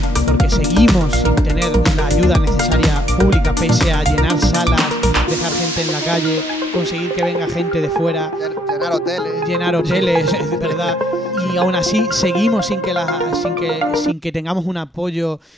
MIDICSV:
0, 0, Header, 1, 7, 480
1, 0, Start_track
1, 0, Tempo, 487805
1, 1353, Time_signature, 4, 2, 24, 8
1, 13893, End_track
2, 0, Start_track
2, 0, Title_t, "Synth arpeggio sound"
2, 0, Program_c, 0, 84
2, 33, Note_on_c, 0, 62, 77
2, 81, Note_off_c, 0, 62, 0
2, 153, Note_on_c, 0, 86, 77
2, 233, Note_off_c, 0, 86, 0
2, 273, Note_on_c, 0, 70, 76
2, 387, Note_off_c, 0, 70, 0
2, 391, Note_on_c, 0, 77, 100
2, 473, Note_off_c, 0, 77, 0
2, 513, Note_on_c, 0, 70, 101
2, 561, Note_off_c, 0, 70, 0
2, 632, Note_on_c, 0, 62, 76
2, 713, Note_off_c, 0, 62, 0
2, 753, Note_on_c, 0, 62, 79
2, 801, Note_off_c, 0, 62, 0
2, 872, Note_on_c, 0, 86, 82
2, 953, Note_off_c, 0, 86, 0
2, 993, Note_on_c, 0, 70, 75
2, 1107, Note_off_c, 0, 70, 0
2, 1111, Note_on_c, 0, 77, 103
2, 1193, Note_off_c, 0, 77, 0
2, 1231, Note_on_c, 0, 70, 102
2, 1280, Note_off_c, 0, 70, 0
2, 1351, Note_on_c, 0, 62, 83
2, 1433, Note_off_c, 0, 62, 0
2, 1473, Note_on_c, 0, 62, 75
2, 1521, Note_off_c, 0, 62, 0
2, 1593, Note_on_c, 0, 86, 80
2, 1673, Note_off_c, 0, 86, 0
2, 1713, Note_on_c, 0, 70, 74
2, 1826, Note_off_c, 0, 70, 0
2, 1832, Note_on_c, 0, 77, 100
2, 1913, Note_off_c, 0, 77, 0
2, 1952, Note_on_c, 0, 70, 101
2, 2001, Note_off_c, 0, 70, 0
2, 2071, Note_on_c, 0, 62, 74
2, 2153, Note_off_c, 0, 62, 0
2, 2192, Note_on_c, 0, 62, 78
2, 2241, Note_off_c, 0, 62, 0
2, 2312, Note_on_c, 0, 86, 85
2, 2393, Note_off_c, 0, 86, 0
2, 2432, Note_on_c, 0, 70, 75
2, 2546, Note_off_c, 0, 70, 0
2, 2552, Note_on_c, 0, 77, 101
2, 2633, Note_off_c, 0, 77, 0
2, 2673, Note_on_c, 0, 70, 103
2, 2721, Note_off_c, 0, 70, 0
2, 2793, Note_on_c, 0, 62, 82
2, 2873, Note_off_c, 0, 62, 0
2, 2913, Note_on_c, 0, 62, 74
2, 2961, Note_off_c, 0, 62, 0
2, 3032, Note_on_c, 0, 86, 78
2, 3113, Note_off_c, 0, 86, 0
2, 3152, Note_on_c, 0, 70, 76
2, 3266, Note_off_c, 0, 70, 0
2, 3272, Note_on_c, 0, 77, 106
2, 3353, Note_off_c, 0, 77, 0
2, 3392, Note_on_c, 0, 70, 103
2, 3440, Note_off_c, 0, 70, 0
2, 3511, Note_on_c, 0, 62, 78
2, 3592, Note_off_c, 0, 62, 0
2, 3632, Note_on_c, 0, 62, 77
2, 3680, Note_off_c, 0, 62, 0
2, 3751, Note_on_c, 0, 86, 83
2, 3832, Note_off_c, 0, 86, 0
2, 3872, Note_on_c, 0, 70, 79
2, 3986, Note_off_c, 0, 70, 0
2, 3991, Note_on_c, 0, 77, 101
2, 4073, Note_off_c, 0, 77, 0
2, 4111, Note_on_c, 0, 70, 102
2, 4160, Note_off_c, 0, 70, 0
2, 4231, Note_on_c, 0, 62, 84
2, 4313, Note_off_c, 0, 62, 0
2, 4352, Note_on_c, 0, 62, 77
2, 4401, Note_off_c, 0, 62, 0
2, 4471, Note_on_c, 0, 74, 77
2, 4520, Note_off_c, 0, 74, 0
2, 4592, Note_on_c, 0, 86, 104
2, 4706, Note_off_c, 0, 86, 0
2, 4712, Note_on_c, 0, 82, 84
2, 4793, Note_off_c, 0, 82, 0
2, 4832, Note_on_c, 0, 70, 76
2, 4912, Note_off_c, 0, 70, 0
2, 4952, Note_on_c, 0, 70, 98
2, 5033, Note_off_c, 0, 70, 0
2, 5072, Note_on_c, 0, 74, 101
2, 5153, Note_off_c, 0, 74, 0
2, 5192, Note_on_c, 0, 65, 80
2, 5273, Note_off_c, 0, 65, 0
2, 5312, Note_on_c, 0, 65, 73
2, 5360, Note_off_c, 0, 65, 0
2, 5431, Note_on_c, 0, 89, 74
2, 5513, Note_off_c, 0, 89, 0
2, 5552, Note_on_c, 0, 72, 74
2, 5666, Note_off_c, 0, 72, 0
2, 5671, Note_on_c, 0, 80, 96
2, 5753, Note_off_c, 0, 80, 0
2, 5792, Note_on_c, 0, 72, 98
2, 5840, Note_off_c, 0, 72, 0
2, 5911, Note_on_c, 0, 65, 72
2, 5992, Note_off_c, 0, 65, 0
2, 6032, Note_on_c, 0, 65, 75
2, 6080, Note_off_c, 0, 65, 0
2, 6151, Note_on_c, 0, 89, 78
2, 6232, Note_off_c, 0, 89, 0
2, 6272, Note_on_c, 0, 72, 76
2, 6386, Note_off_c, 0, 72, 0
2, 6390, Note_on_c, 0, 80, 96
2, 6472, Note_off_c, 0, 80, 0
2, 6511, Note_on_c, 0, 72, 100
2, 6560, Note_off_c, 0, 72, 0
2, 6631, Note_on_c, 0, 65, 80
2, 6712, Note_off_c, 0, 65, 0
2, 6751, Note_on_c, 0, 65, 72
2, 6800, Note_off_c, 0, 65, 0
2, 6871, Note_on_c, 0, 89, 74
2, 6952, Note_off_c, 0, 89, 0
2, 6992, Note_on_c, 0, 72, 71
2, 7106, Note_off_c, 0, 72, 0
2, 7111, Note_on_c, 0, 80, 98
2, 7193, Note_off_c, 0, 80, 0
2, 7232, Note_on_c, 0, 72, 93
2, 7280, Note_off_c, 0, 72, 0
2, 7351, Note_on_c, 0, 65, 75
2, 7433, Note_off_c, 0, 65, 0
2, 7472, Note_on_c, 0, 65, 75
2, 7521, Note_off_c, 0, 65, 0
2, 7591, Note_on_c, 0, 89, 80
2, 7673, Note_off_c, 0, 89, 0
2, 7712, Note_on_c, 0, 72, 72
2, 7826, Note_off_c, 0, 72, 0
2, 7830, Note_on_c, 0, 80, 97
2, 7912, Note_off_c, 0, 80, 0
2, 7952, Note_on_c, 0, 72, 98
2, 8000, Note_off_c, 0, 72, 0
2, 8071, Note_on_c, 0, 65, 79
2, 8153, Note_off_c, 0, 65, 0
2, 8192, Note_on_c, 0, 65, 74
2, 8240, Note_off_c, 0, 65, 0
2, 8312, Note_on_c, 0, 89, 76
2, 8393, Note_off_c, 0, 89, 0
2, 8432, Note_on_c, 0, 72, 75
2, 8546, Note_off_c, 0, 72, 0
2, 8551, Note_on_c, 0, 80, 97
2, 8633, Note_off_c, 0, 80, 0
2, 8673, Note_on_c, 0, 72, 96
2, 8721, Note_off_c, 0, 72, 0
2, 8792, Note_on_c, 0, 65, 73
2, 8873, Note_off_c, 0, 65, 0
2, 8913, Note_on_c, 0, 65, 72
2, 8961, Note_off_c, 0, 65, 0
2, 9032, Note_on_c, 0, 89, 82
2, 9113, Note_off_c, 0, 89, 0
2, 9153, Note_on_c, 0, 72, 70
2, 9266, Note_off_c, 0, 72, 0
2, 9272, Note_on_c, 0, 80, 99
2, 9353, Note_off_c, 0, 80, 0
2, 9392, Note_on_c, 0, 72, 98
2, 9441, Note_off_c, 0, 72, 0
2, 9513, Note_on_c, 0, 65, 81
2, 9593, Note_off_c, 0, 65, 0
2, 9633, Note_on_c, 0, 65, 74
2, 9681, Note_off_c, 0, 65, 0
2, 9751, Note_on_c, 0, 89, 74
2, 9833, Note_off_c, 0, 89, 0
2, 9872, Note_on_c, 0, 72, 76
2, 9986, Note_off_c, 0, 72, 0
2, 9991, Note_on_c, 0, 80, 98
2, 10073, Note_off_c, 0, 80, 0
2, 10112, Note_on_c, 0, 72, 98
2, 10160, Note_off_c, 0, 72, 0
2, 10232, Note_on_c, 0, 65, 72
2, 10313, Note_off_c, 0, 65, 0
2, 10352, Note_on_c, 0, 65, 73
2, 10401, Note_off_c, 0, 65, 0
2, 10471, Note_on_c, 0, 89, 79
2, 10553, Note_off_c, 0, 89, 0
2, 10592, Note_on_c, 0, 72, 75
2, 10706, Note_off_c, 0, 72, 0
2, 10712, Note_on_c, 0, 80, 97
2, 10793, Note_off_c, 0, 80, 0
2, 10832, Note_on_c, 0, 72, 100
2, 10880, Note_off_c, 0, 72, 0
2, 10951, Note_on_c, 0, 65, 80
2, 11033, Note_off_c, 0, 65, 0
2, 11072, Note_on_c, 0, 65, 70
2, 11121, Note_off_c, 0, 65, 0
2, 11192, Note_on_c, 0, 89, 77
2, 11273, Note_off_c, 0, 89, 0
2, 11312, Note_on_c, 0, 72, 73
2, 11426, Note_off_c, 0, 72, 0
2, 11431, Note_on_c, 0, 80, 99
2, 11512, Note_off_c, 0, 80, 0
2, 11552, Note_on_c, 0, 72, 98
2, 11601, Note_off_c, 0, 72, 0
2, 11671, Note_on_c, 0, 65, 72
2, 11753, Note_off_c, 0, 65, 0
2, 11793, Note_on_c, 0, 65, 75
2, 11841, Note_off_c, 0, 65, 0
2, 11912, Note_on_c, 0, 89, 81
2, 11993, Note_off_c, 0, 89, 0
2, 12033, Note_on_c, 0, 72, 76
2, 12147, Note_off_c, 0, 72, 0
2, 12152, Note_on_c, 0, 65, 98
2, 12233, Note_off_c, 0, 65, 0
2, 12273, Note_on_c, 0, 84, 74
2, 12387, Note_off_c, 0, 84, 0
2, 12391, Note_on_c, 0, 77, 80
2, 12507, Note_off_c, 0, 77, 0
2, 12513, Note_on_c, 0, 72, 71
2, 12593, Note_off_c, 0, 72, 0
2, 12631, Note_on_c, 0, 84, 73
2, 12713, Note_off_c, 0, 84, 0
2, 12753, Note_on_c, 0, 77, 94
2, 12801, Note_off_c, 0, 77, 0
2, 12872, Note_on_c, 0, 77, 99
2, 12953, Note_off_c, 0, 77, 0
2, 12993, Note_on_c, 0, 70, 97
2, 13041, Note_off_c, 0, 70, 0
2, 13113, Note_on_c, 0, 62, 74
2, 13193, Note_off_c, 0, 62, 0
2, 13234, Note_on_c, 0, 74, 72
2, 13313, Note_off_c, 0, 74, 0
2, 13353, Note_on_c, 0, 86, 78
2, 13433, Note_off_c, 0, 86, 0
2, 13474, Note_on_c, 0, 70, 74
2, 13587, Note_off_c, 0, 70, 0
2, 13592, Note_on_c, 0, 77, 100
2, 13673, Note_off_c, 0, 77, 0
2, 13713, Note_on_c, 0, 70, 99
2, 13761, Note_off_c, 0, 70, 0
2, 13834, Note_on_c, 0, 62, 79
2, 13893, Note_off_c, 0, 62, 0
2, 13893, End_track
3, 0, Start_track
3, 0, Title_t, "Supersaw synth"
3, 0, Program_c, 1, 81
3, 5192, Note_on_c, 1, 65, 102
3, 5817, Note_off_c, 1, 65, 0
3, 5911, Note_on_c, 1, 63, 93
3, 6537, Note_off_c, 1, 63, 0
3, 6630, Note_on_c, 1, 67, 103
3, 8936, Note_off_c, 1, 67, 0
3, 9032, Note_on_c, 1, 68, 102
3, 9657, Note_off_c, 1, 68, 0
3, 9750, Note_on_c, 1, 70, 94
3, 10376, Note_off_c, 1, 70, 0
3, 10473, Note_on_c, 1, 72, 105
3, 12777, Note_off_c, 1, 72, 0
3, 12874, Note_on_c, 1, 65, 101
3, 13498, Note_off_c, 1, 65, 0
3, 13591, Note_on_c, 1, 62, 97
3, 13893, Note_off_c, 1, 62, 0
3, 13893, End_track
4, 0, Start_track
4, 0, Title_t, "Ambient pad"
4, 0, Program_c, 2, 92
4, 0, Note_on_c, 2, 58, 81
4, 0, Note_on_c, 2, 62, 72
4, 0, Note_on_c, 2, 65, 74
4, 0, Note_on_c, 2, 74, 88
4, 5154, Note_off_c, 2, 58, 0
4, 5154, Note_off_c, 2, 62, 0
4, 5154, Note_off_c, 2, 65, 0
4, 5154, Note_off_c, 2, 74, 0
4, 5193, Note_on_c, 2, 60, 68
4, 5193, Note_on_c, 2, 65, 69
4, 5194, Note_on_c, 2, 72, 84
4, 5195, Note_on_c, 2, 56, 75
4, 12834, Note_off_c, 2, 56, 0
4, 12834, Note_off_c, 2, 60, 0
4, 12834, Note_off_c, 2, 72, 0
4, 12872, Note_on_c, 2, 58, 78
4, 12872, Note_on_c, 2, 74, 84
4, 12873, Note_on_c, 2, 62, 70
4, 13893, Note_off_c, 2, 58, 0
4, 13893, Note_off_c, 2, 62, 0
4, 13893, Note_off_c, 2, 65, 0
4, 13893, Note_off_c, 2, 74, 0
4, 13893, End_track
5, 0, Start_track
5, 0, Title_t, "Analog synth bass"
5, 0, Program_c, 3, 38
5, 152, Note_on_c, 3, 36, 93
5, 226, Note_off_c, 3, 36, 0
5, 273, Note_on_c, 3, 36, 82
5, 346, Note_off_c, 3, 36, 0
5, 513, Note_on_c, 3, 34, 76
5, 586, Note_off_c, 3, 34, 0
5, 755, Note_on_c, 3, 34, 82
5, 826, Note_off_c, 3, 34, 0
5, 1112, Note_on_c, 3, 34, 93
5, 1185, Note_off_c, 3, 34, 0
5, 1233, Note_on_c, 3, 34, 85
5, 1305, Note_off_c, 3, 34, 0
5, 1473, Note_on_c, 3, 34, 80
5, 1545, Note_off_c, 3, 34, 0
5, 1712, Note_on_c, 3, 34, 88
5, 1785, Note_off_c, 3, 34, 0
5, 2071, Note_on_c, 3, 32, 92
5, 2145, Note_off_c, 3, 32, 0
5, 2193, Note_on_c, 3, 38, 84
5, 2266, Note_off_c, 3, 38, 0
5, 2433, Note_on_c, 3, 34, 77
5, 2506, Note_off_c, 3, 34, 0
5, 2672, Note_on_c, 3, 34, 80
5, 2745, Note_off_c, 3, 34, 0
5, 3033, Note_on_c, 3, 34, 95
5, 3106, Note_off_c, 3, 34, 0
5, 3153, Note_on_c, 3, 34, 85
5, 3225, Note_off_c, 3, 34, 0
5, 3393, Note_on_c, 3, 34, 76
5, 3466, Note_off_c, 3, 34, 0
5, 3633, Note_on_c, 3, 46, 85
5, 3705, Note_off_c, 3, 46, 0
5, 3991, Note_on_c, 3, 36, 95
5, 4065, Note_off_c, 3, 36, 0
5, 4112, Note_on_c, 3, 36, 82
5, 4185, Note_off_c, 3, 36, 0
5, 4352, Note_on_c, 3, 34, 77
5, 4425, Note_off_c, 3, 34, 0
5, 4592, Note_on_c, 3, 34, 82
5, 4665, Note_off_c, 3, 34, 0
5, 4951, Note_on_c, 3, 34, 96
5, 5025, Note_off_c, 3, 34, 0
5, 5072, Note_on_c, 3, 34, 84
5, 5145, Note_off_c, 3, 34, 0
5, 13893, End_track
6, 0, Start_track
6, 0, Title_t, "Downlifter"
6, 0, Program_c, 4, 103
6, 5191, Note_on_c, 4, 60, 69
6, 9032, Note_off_c, 4, 60, 0
6, 13893, End_track
7, 0, Start_track
7, 0, Title_t, "Drums"
7, 33, Note_on_c, 9, 42, 44
7, 132, Note_off_c, 9, 42, 0
7, 152, Note_on_c, 9, 37, 55
7, 152, Note_on_c, 9, 46, 106
7, 250, Note_off_c, 9, 37, 0
7, 250, Note_off_c, 9, 46, 0
7, 273, Note_on_c, 9, 42, 44
7, 371, Note_off_c, 9, 42, 0
7, 392, Note_on_c, 9, 42, 69
7, 393, Note_on_c, 9, 36, 115
7, 490, Note_off_c, 9, 42, 0
7, 491, Note_off_c, 9, 36, 0
7, 512, Note_on_c, 9, 42, 43
7, 512, Note_on_c, 9, 45, 89
7, 611, Note_off_c, 9, 42, 0
7, 611, Note_off_c, 9, 45, 0
7, 632, Note_on_c, 9, 46, 98
7, 692, Note_on_c, 9, 42, 51
7, 730, Note_off_c, 9, 46, 0
7, 753, Note_off_c, 9, 42, 0
7, 753, Note_on_c, 9, 37, 52
7, 753, Note_on_c, 9, 42, 42
7, 851, Note_off_c, 9, 37, 0
7, 851, Note_off_c, 9, 42, 0
7, 872, Note_on_c, 9, 38, 97
7, 872, Note_on_c, 9, 42, 66
7, 873, Note_on_c, 9, 36, 111
7, 971, Note_off_c, 9, 36, 0
7, 971, Note_off_c, 9, 38, 0
7, 971, Note_off_c, 9, 42, 0
7, 993, Note_on_c, 9, 42, 45
7, 1092, Note_off_c, 9, 42, 0
7, 1113, Note_on_c, 9, 46, 102
7, 1211, Note_off_c, 9, 46, 0
7, 1234, Note_on_c, 9, 42, 43
7, 1332, Note_off_c, 9, 42, 0
7, 1352, Note_on_c, 9, 37, 52
7, 1352, Note_on_c, 9, 42, 68
7, 1353, Note_on_c, 9, 36, 111
7, 1451, Note_off_c, 9, 36, 0
7, 1451, Note_off_c, 9, 37, 0
7, 1451, Note_off_c, 9, 42, 0
7, 1472, Note_on_c, 9, 42, 45
7, 1571, Note_off_c, 9, 42, 0
7, 1592, Note_on_c, 9, 46, 100
7, 1690, Note_off_c, 9, 46, 0
7, 1713, Note_on_c, 9, 42, 46
7, 1713, Note_on_c, 9, 45, 83
7, 1811, Note_off_c, 9, 42, 0
7, 1811, Note_off_c, 9, 45, 0
7, 1832, Note_on_c, 9, 36, 113
7, 1832, Note_on_c, 9, 38, 102
7, 1832, Note_on_c, 9, 42, 70
7, 1930, Note_off_c, 9, 38, 0
7, 1930, Note_off_c, 9, 42, 0
7, 1931, Note_off_c, 9, 36, 0
7, 1953, Note_on_c, 9, 37, 51
7, 1953, Note_on_c, 9, 42, 45
7, 2051, Note_off_c, 9, 37, 0
7, 2051, Note_off_c, 9, 42, 0
7, 2072, Note_on_c, 9, 46, 105
7, 2170, Note_off_c, 9, 46, 0
7, 2193, Note_on_c, 9, 42, 46
7, 2291, Note_off_c, 9, 42, 0
7, 2312, Note_on_c, 9, 36, 112
7, 2312, Note_on_c, 9, 42, 68
7, 2411, Note_off_c, 9, 36, 0
7, 2411, Note_off_c, 9, 42, 0
7, 2433, Note_on_c, 9, 42, 48
7, 2433, Note_on_c, 9, 45, 86
7, 2531, Note_off_c, 9, 42, 0
7, 2531, Note_off_c, 9, 45, 0
7, 2552, Note_on_c, 9, 37, 49
7, 2552, Note_on_c, 9, 46, 96
7, 2612, Note_on_c, 9, 42, 54
7, 2650, Note_off_c, 9, 37, 0
7, 2650, Note_off_c, 9, 46, 0
7, 2672, Note_off_c, 9, 42, 0
7, 2672, Note_on_c, 9, 42, 46
7, 2771, Note_off_c, 9, 42, 0
7, 2792, Note_on_c, 9, 36, 109
7, 2792, Note_on_c, 9, 38, 101
7, 2792, Note_on_c, 9, 42, 68
7, 2890, Note_off_c, 9, 38, 0
7, 2890, Note_off_c, 9, 42, 0
7, 2891, Note_off_c, 9, 36, 0
7, 2912, Note_on_c, 9, 42, 46
7, 3011, Note_off_c, 9, 42, 0
7, 3032, Note_on_c, 9, 46, 96
7, 3130, Note_off_c, 9, 46, 0
7, 3152, Note_on_c, 9, 37, 51
7, 3152, Note_on_c, 9, 42, 44
7, 3250, Note_off_c, 9, 37, 0
7, 3250, Note_off_c, 9, 42, 0
7, 3272, Note_on_c, 9, 36, 116
7, 3272, Note_on_c, 9, 42, 69
7, 3370, Note_off_c, 9, 36, 0
7, 3370, Note_off_c, 9, 42, 0
7, 3392, Note_on_c, 9, 42, 47
7, 3490, Note_off_c, 9, 42, 0
7, 3511, Note_on_c, 9, 46, 102
7, 3610, Note_off_c, 9, 46, 0
7, 3632, Note_on_c, 9, 42, 46
7, 3632, Note_on_c, 9, 45, 80
7, 3730, Note_off_c, 9, 42, 0
7, 3730, Note_off_c, 9, 45, 0
7, 3752, Note_on_c, 9, 36, 117
7, 3752, Note_on_c, 9, 37, 50
7, 3752, Note_on_c, 9, 38, 104
7, 3752, Note_on_c, 9, 42, 71
7, 3850, Note_off_c, 9, 36, 0
7, 3850, Note_off_c, 9, 37, 0
7, 3850, Note_off_c, 9, 38, 0
7, 3850, Note_off_c, 9, 42, 0
7, 3873, Note_on_c, 9, 42, 48
7, 3971, Note_off_c, 9, 42, 0
7, 3992, Note_on_c, 9, 46, 106
7, 4090, Note_off_c, 9, 46, 0
7, 4113, Note_on_c, 9, 42, 47
7, 4211, Note_off_c, 9, 42, 0
7, 4232, Note_on_c, 9, 42, 72
7, 4330, Note_off_c, 9, 42, 0
7, 4353, Note_on_c, 9, 37, 50
7, 4353, Note_on_c, 9, 42, 49
7, 4353, Note_on_c, 9, 45, 80
7, 4451, Note_off_c, 9, 37, 0
7, 4451, Note_off_c, 9, 42, 0
7, 4451, Note_off_c, 9, 45, 0
7, 4472, Note_on_c, 9, 46, 99
7, 4532, Note_on_c, 9, 42, 55
7, 4570, Note_off_c, 9, 46, 0
7, 4593, Note_off_c, 9, 42, 0
7, 4593, Note_on_c, 9, 42, 46
7, 4691, Note_off_c, 9, 42, 0
7, 4712, Note_on_c, 9, 38, 108
7, 4712, Note_on_c, 9, 39, 108
7, 4712, Note_on_c, 9, 42, 69
7, 4810, Note_off_c, 9, 38, 0
7, 4810, Note_off_c, 9, 39, 0
7, 4810, Note_off_c, 9, 42, 0
7, 4832, Note_on_c, 9, 42, 47
7, 4931, Note_off_c, 9, 42, 0
7, 4951, Note_on_c, 9, 45, 81
7, 4951, Note_on_c, 9, 46, 100
7, 5050, Note_off_c, 9, 45, 0
7, 5050, Note_off_c, 9, 46, 0
7, 5072, Note_on_c, 9, 39, 81
7, 5072, Note_on_c, 9, 42, 46
7, 5171, Note_off_c, 9, 39, 0
7, 5171, Note_off_c, 9, 42, 0
7, 5431, Note_on_c, 9, 37, 46
7, 5530, Note_off_c, 9, 37, 0
7, 6032, Note_on_c, 9, 37, 46
7, 6130, Note_off_c, 9, 37, 0
7, 6632, Note_on_c, 9, 37, 46
7, 6730, Note_off_c, 9, 37, 0
7, 7232, Note_on_c, 9, 37, 49
7, 7331, Note_off_c, 9, 37, 0
7, 7832, Note_on_c, 9, 37, 50
7, 7930, Note_off_c, 9, 37, 0
7, 8433, Note_on_c, 9, 37, 47
7, 8532, Note_off_c, 9, 37, 0
7, 9033, Note_on_c, 9, 37, 51
7, 9131, Note_off_c, 9, 37, 0
7, 9633, Note_on_c, 9, 37, 51
7, 9731, Note_off_c, 9, 37, 0
7, 10233, Note_on_c, 9, 37, 48
7, 10331, Note_off_c, 9, 37, 0
7, 10832, Note_on_c, 9, 37, 48
7, 10931, Note_off_c, 9, 37, 0
7, 11431, Note_on_c, 9, 37, 49
7, 11529, Note_off_c, 9, 37, 0
7, 12032, Note_on_c, 9, 37, 52
7, 12131, Note_off_c, 9, 37, 0
7, 12632, Note_on_c, 9, 37, 50
7, 12730, Note_off_c, 9, 37, 0
7, 13112, Note_on_c, 9, 37, 51
7, 13210, Note_off_c, 9, 37, 0
7, 13713, Note_on_c, 9, 37, 51
7, 13811, Note_off_c, 9, 37, 0
7, 13893, End_track
0, 0, End_of_file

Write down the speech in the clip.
porque seguimos sin tener la ayuda necesaria pública, pese a llenar salas, dejar gente en la calle, conseguir que venga gente de fuera, Llen- Llenar hoteles. llenar hoteles, es verdad. Y aún así seguimos sin que la, sin que sin que tengamos un apoyo